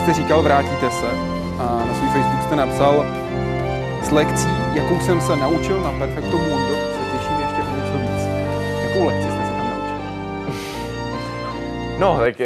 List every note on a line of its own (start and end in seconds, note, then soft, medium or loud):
0.00 0.21 F1 loud
0.00 0.21 F2 medium
0.00 0.28 F2 medium
0.00 0.11 F3 medium
0.00 1.75 F3 medium
0.00 0.11 C4 medium
0.00 1.75 C4 medium
0.00 0.32 A4 medium
0.00 1.05 F5 loud
0.00 0.28 A5 loud
0.00 0.33 A5 loud
0.11 0.30 A3 medium
0.11 0.30 F4 medium
0.29 0.96 F1 medium
0.29 0.96 F2 loud
0.29 0.48 F3 medium
0.29 1.01 C4 medium
0.29 0.48 C4 medium
0.29 1.01 F4 medium
0.29 0.68 A#4 medium
0.29 0.67 A#5 loud
0.29 0.69 A#5 medium
0.49 0.68 A3 medium
0.49 0.68 F4 medium
0.67 0.86 F3 medium
0.67 0.86 C4 medium
0.67 1.41 C5 loud
0.67 1.42 C6 medium
0.67 1.40 C6 loud
0.86 1.05 A3 medium
0.86 1.05 F4 medium
1.04 1.70 F1 loud
1.04 1.70 F2 medium
1.04 1.22 F3 medium
1.04 1.74 C4 medium
1.04 1.22 C4 medium
1.04 1.75 F4 medium
1.04 1.42 D5 medium
1.23 1.42 A3 medium
1.23 1.41 F4 medium
1.41 1.60 F3 medium
1.41 1.60 C4 medium
1.41 1.79 C5 medium
1.61 1.79 A3 medium
1.61 1.79 F4 medium
1.78 2.45 C2 medium
1.78 2.52 C2 medium
1.78 2.45 C3 medium
1.78 6.06 F3 medium
1.78 1.97 G3 medium
1.78 1.97 C4 medium
1.78 6.06 C4 medium
1.78 2.55 A4 loud
1.78 2.53 C5 medium
1.78 2.56 A5 loud
1.78 2.50 A5 loud
1.98 2.17 F3 medium
1.98 2.16 G3 medium
2.17 2.34 G3 medium
2.17 2.36 C4 medium
2.35 2.54 F3 medium
2.35 2.54 G3 medium
2.53 3.20 C2 medium
2.53 3.19 C3 medium
2.53 2.72 G3 medium
2.53 3.24 C4 medium
2.53 2.72 C4 medium
2.53 3.24 F4 medium
2.53 3.29 G4 medium
2.53 3.25 G4 medium
2.53 3.28 E5 medium
2.53 3.28 G5 medium
2.53 3.29 G5 medium
2.73 2.91 F3 medium
2.73 2.90 G3 medium
2.92 3.09 G3 medium
2.92 3.10 C4 medium
3.11 3.29 F3 medium
3.11 3.28 G3 medium
3.27 3.93 C2 medium
3.27 3.93 C3 medium
3.27 3.45 G3 medium
3.27 3.45 C4 medium
3.27 3.98 C4 medium
3.27 3.65 F4 medium
3.27 3.98 F4 medium
3.27 3.98 G4 medium
3.27 4.01 D5 medium
3.27 3.66 F5 medium
3.27 3.65 F5 medium
3.46 3.65 F3 medium
3.46 3.64 G3 medium
3.64 3.83 G3 medium
3.64 3.84 C4 medium
3.64 3.84 G4 medium
3.64 3.85 G5 medium
3.64 3.83 G5 loud
3.83 4.02 F3 medium
3.83 4.02 G3 medium
3.83 4.02 A#4 medium
3.83 4.02 A#5 loud
3.83 4.01 A#5 medium
4.00 4.72 C2 medium
4.00 4.66 C2 medium
4.00 4.66 C3 medium
4.00 4.19 G3 medium
4.00 4.19 C4 medium
4.00 4.76 A4 loud
4.00 4.38 C5 medium
4.00 4.76 A5 medium
4.00 4.75 A5 loud
4.20 4.38 F3 medium
4.20 4.38 G3 medium
4.38 4.56 G3 medium
4.38 4.57 C4 medium
4.38 4.75 A5 medium
4.57 4.75 F3 medium
4.57 4.74 G3 medium
4.74 5.40 C2 medium
4.74 5.39 C3 loud
4.74 4.92 G3 medium
4.74 4.92 C4 medium
4.74 5.45 C4 medium
4.74 5.44 F4 medium
4.74 5.45 G4 medium
4.74 5.12 A#4 medium
4.74 5.49 G5 medium
4.74 5.12 A#5 medium
4.74 5.12 A#5 loud
4.93 5.11 F3 medium
4.93 5.10 G3 medium
5.11 5.29 G3 medium
5.11 5.29 C4 medium
5.11 5.85 C5 loud
5.11 5.85 C6 loud
5.30 5.48 F3 medium
5.30 5.48 G3 medium
5.48 6.14 C2 medium
5.48 6.13 C3 medium
5.48 5.66 G3 medium
5.48 6.18 C4 medium
5.48 5.66 C4 medium
5.48 6.18 F4 medium
5.48 6.18 G4 medium
5.48 5.85 F5 medium
5.67 5.85 F3 medium
5.67 5.85 G3 medium
5.86 6.03 G3 medium
5.86 6.04 C4 medium
5.86 6.23 E5 medium
6.04 6.22 F3 medium
6.04 6.22 G3 medium
6.21 10.70 G1 medium
6.21 10.70 G2 medium
6.21 6.94 G2 medium
6.21 9.94 D3 medium
6.21 10.71 D3 medium
6.21 6.57 D4 medium
6.21 10.71 D4 medium
6.21 6.97 A#4 loud
6.21 6.95 D5 medium
6.21 6.97 A#5 medium
6.21 6.92 A#5 loud
6.61 6.96 C4 medium
6.95 7.67 D4 medium
6.95 8.46 D4 medium
6.95 7.67 G4 medium
6.95 7.72 A4 loud
6.95 7.34 C5 medium
6.95 7.73 A5 medium
6.95 7.72 A5 loud
7.36 7.72 A#4 medium
7.71 8.42 D4 medium
7.71 8.45 G4 medium
7.71 8.42 G4 medium
7.71 8.09 D5 medium
7.71 8.46 G5 medium
7.71 8.47 G5 loud
8.09 8.47 E5 medium
8.45 9.20 G2 medium
8.45 9.22 D4 medium
8.45 9.24 A#4 loud
8.45 9.22 D5 medium
8.45 9.21 A#5 loud
8.45 9.24 A#5 medium
9.23 9.94 D4 medium
9.23 9.61 E4 medium
9.23 9.94 G4 medium
9.23 10.00 A4 medium
9.23 9.99 C5 medium
9.23 10.00 A5 medium
9.23 9.98 A5 loud
9.63 9.98 D4 medium
9.98 10.75 E3 medium
9.98 10.71 D4 medium
9.98 10.73 D4 medium
9.98 10.74 G4 medium
9.98 10.71 G4 soft
9.98 10.75 A#4 medium
9.98 10.75 G5 medium
9.98 10.76 G5 medium
10.74 12.26 A#1 medium
10.74 11.50 A#2 medium
10.74 12.26 A#2 medium
10.74 11.49 C3 medium
10.74 11.48 D3 medium
10.74 11.48 C4 medium
10.74 11.49 D4 medium
10.74 11.15 A#4 medium
10.74 11.51 D5 medium
10.74 11.14 A#5 medium
10.74 11.12 A#5 loud
11.12 11.51 C5 medium
11.12 11.53 C6 medium
11.12 11.52 C6 loud
11.52 12.26 C3 medium
11.52 12.26 D3 medium
11.52 12.26 C4 medium
11.52 12.26 C4 soft
11.52 12.26 D4 medium
11.52 12.26 D4 soft
11.52 12.26 F4 medium
11.52 12.26 A#4 medium
11.52 12.26 F5 medium
11.52 12.26 A#5 medium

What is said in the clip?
jste říkal, vrátíte se a na svůj Facebook jste napsal s lekcí, jakou jsem se naučil na Perfecto Mundo, se těším ještě o něco víc. Jakou lekci jste se tam naučil? No, tak